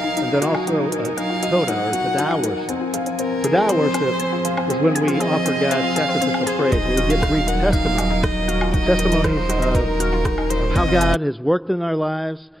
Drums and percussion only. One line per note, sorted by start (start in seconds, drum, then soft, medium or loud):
0.17 closed hi-hat soft
0.42 closed hi-hat medium
0.55 low woodblock medium
0.67 closed hi-hat soft
0.92 closed hi-hat medium
1.05 closed hi-hat soft
1.18 closed hi-hat soft
1.43 closed hi-hat medium
1.68 closed hi-hat soft
1.93 closed hi-hat medium
2.18 closed hi-hat soft
2.31 low woodblock medium
2.44 closed hi-hat medium
2.69 closed hi-hat soft
2.94 closed hi-hat medium
3.06 closed hi-hat soft
3.19 closed hi-hat soft
3.44 closed hi-hat medium
3.69 closed hi-hat soft
3.94 closed hi-hat medium
3.94 low woodblock medium
4.20 closed hi-hat soft
4.45 closed hi-hat medium
4.57 low woodblock medium
4.70 closed hi-hat soft
4.96 closed hi-hat medium
5.08 closed hi-hat soft
5.21 closed hi-hat soft
5.46 closed hi-hat medium
5.71 closed hi-hat soft
5.96 closed hi-hat medium
6.22 closed hi-hat soft
6.34 low woodblock medium
6.47 closed hi-hat medium
6.72 kick loud
6.72 closed hi-hat soft
6.97 closed hi-hat medium
7.10 closed hi-hat soft
7.22 kick loud
7.22 cross-stick medium
7.22 closed hi-hat soft
7.48 closed hi-hat medium
7.73 kick loud
7.73 closed hi-hat soft
7.98 closed hi-hat medium
7.98 low woodblock medium
8.23 kick loud
8.23 cross-stick loud
8.23 closed hi-hat soft
8.49 closed hi-hat medium
8.61 low woodblock medium
8.74 kick loud
8.74 closed hi-hat soft
8.99 closed hi-hat medium
9.12 closed hi-hat soft
9.24 kick loud
9.24 cross-stick loud
9.24 closed hi-hat soft
9.50 closed hi-hat medium
9.62 closed hi-hat soft
9.74 kick loud
9.74 closed hi-hat soft
10.00 closed hi-hat medium
10.25 kick loud
10.25 cross-stick loud
10.25 closed hi-hat soft
10.38 low woodblock medium
10.50 closed hi-hat medium
10.75 kick loud
10.75 closed hi-hat soft
11.01 closed hi-hat medium
11.14 closed hi-hat soft